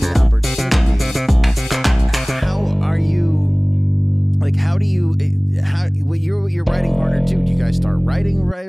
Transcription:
0.01 F2, closed hi-hat, shaker
0.15 C2, kick, closed hi-hat, shaker
0.43 C3, open hi-hat, shaker
0.58 C3, closed hi-hat, shaker
0.72 C2, kick, clap, closed hi-hat, shaker
0.86 closed hi-hat
1.00 C3, open hi-hat, shaker
1.14 C3, closed hi-hat, shaker
1.29 C2, kick, closed hi-hat, shaker
1.43 finger snap, open hi-hat
1.56 C3, open hi-hat, shaker
1.71 C3, clap, closed hi-hat, shaker
1.85 C2, kick, clap, closed hi-hat, shaker
1.99 closed hi-hat
2.13 C3, finger snap, open hi-hat, shaker
2.28 C3, closed hi-hat, shaker
2.42 G1
6.66 F1

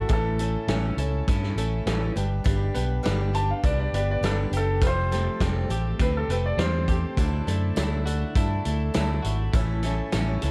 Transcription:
Already playing: F#4 A4
0.09 A1 A2 E3 A3 C#4 E4 G#4 A4, kick, closed hi-hat
0.13 A4
0.39 A3 C#4 E4 A4, closed hi-hat
0.68 A1 A2 E3 A3 C#4 E4 A4, snare, closed hi-hat
0.97 C#2 A3 C#4 E4 A4, closed hi-hat
1.27 G2 A3 C#4 E4 A4, kick, closed hi-hat
1.43 snare
1.56 A1 A3 C#4 E4 A4, closed hi-hat
1.86 A1 A2 E3 A3 C#4 E4 A4, snare, closed hi-hat
2.16 G1 G2 D4 G4 B4, closed hi-hat
2.44 G1 G2 G3 D4 G4 B4, kick, closed hi-hat
2.75 B1 B3 D4 G4 B4, closed hi-hat
3.03 G1 G3 D4 G4 B4, snare, closed hi-hat
3.33 D4 G4 B4 A5, closed hi-hat
3.51 F5
3.63 C2 G3 D4 G4 B4 D5, kick, closed hi-hat
3.80 D5
3.92 G1 B3 G4 B4 D5, closed hi-hat
3.96 D4
4.11 D5
4.21 G1 G3 D4 G4 B4, snare, closed hi-hat
4.25 A4
4.51 F#1 D4 G4 B4, closed hi-hat
4.57 A4
4.81 F1 F3 G3 C4 G4 A4 B4, kick, closed hi-hat
4.87 C5
5.11 A3 C4 G4 A4, snare, closed hi-hat
5.40 F1 F3 G3 C4 G4 A4, kick, snare, closed hi-hat
5.69 A1 C4 G4 A4, closed hi-hat
5.99 D2 G3 C4 G4 A4 B4, kick, closed hi-hat
6.17 A4
6.28 F1 A3 G4 A4 B4, closed hi-hat
6.33 C4
6.46 D5
6.57 E2 F3 G3 C4 G4 A4 C5, snare, closed hi-hat
6.88 C4 G4 A4, kick, closed hi-hat
7.17 D2 D3 F#3 A3 D4 E4 A4, kick, closed hi-hat
7.47 F#2 A3 D4 E4 A4, closed hi-hat
7.76 D2 D3 F#3 A3 D4 E4 A4, snare, closed hi-hat, tambourine
8.06 A3 D4 E4 F#4 A4, closed hi-hat
8.35 G2 A3 D4 E4 A4, kick, closed hi-hat
8.65 D2 A3 D4 E4 A4, closed hi-hat
8.94 D2 D3 F#3 A3 D4 E4 A4, snare, closed hi-hat, tambourine
9.22 G#1 E4 F#4 A4, closed hi-hat
9.26 A3 D4
9.53 A1 A2 E3 A3 C#4 E4 A4, kick, closed hi-hat
9.83 A3 C#4 E4 A4, snare, closed hi-hat
10.12 A1 A2 E3 A3 C#4 E4 A4, snare, closed hi-hat, tambourine
10.42 C#2 A3 C#4 E4 A4, closed hi-hat

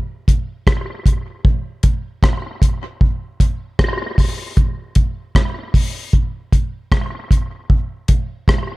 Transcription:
0.28 kick, closed hi-hat
0.67 kick, cross-stick
1.06 kick, closed hi-hat
1.45 kick
1.83 kick, closed hi-hat
2.23 kick, cross-stick
2.62 kick, closed hi-hat
3.01 kick
3.40 kick, closed hi-hat
3.79 kick, cross-stick
4.18 kick, open hi-hat
4.57 kick, hi-hat pedal
4.95 kick, closed hi-hat
5.35 kick, cross-stick
5.74 kick, open hi-hat
6.13 kick, hi-hat pedal
6.53 kick, closed hi-hat
6.92 kick, cross-stick
7.31 kick, closed hi-hat
7.70 kick
8.08 kick, closed hi-hat
8.48 kick, cross-stick

